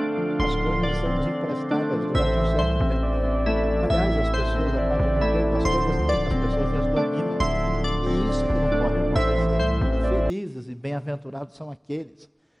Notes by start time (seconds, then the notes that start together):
Already playing: D3 F3 A3 C4 D4 C5 D5 F5 C6
0.17 F3
0.39 D1 D3 C6
0.61 F3
0.83 D5
1.05 C4
1.49 C4
1.71 A3 D4
1.93 F3
2.14 A1 A2 C5 E5
2.37 E3
2.59 C2 C5
2.80 A1 C4
3.03 D5
3.24 C4
3.46 A3 E4
3.68 E3
3.90 A1 A2 E5
4.12 E3
4.34 C5
4.56 C4
4.77 G#1 D5
4.99 A1 C4
5.21 A3 E4
5.44 E3
5.65 D1 D3 C5 C6
5.87 F3
5.98 D2
6.09 D5
6.14 D1
6.31 D1 C4
6.53 D5
6.75 C4
6.96 A3 D4
7.18 F3
7.40 D1 D3 E5 C6
7.62 F3
7.84 D5
8.06 C4
8.28 D5
8.50 D1 C4
8.72 A3 D4
8.93 F3
9.15 A1 A2 A3 A4 C5 E5
9.38 E3
9.59 C2 C5
9.81 A1 C4
10.03 D5
10.25 C4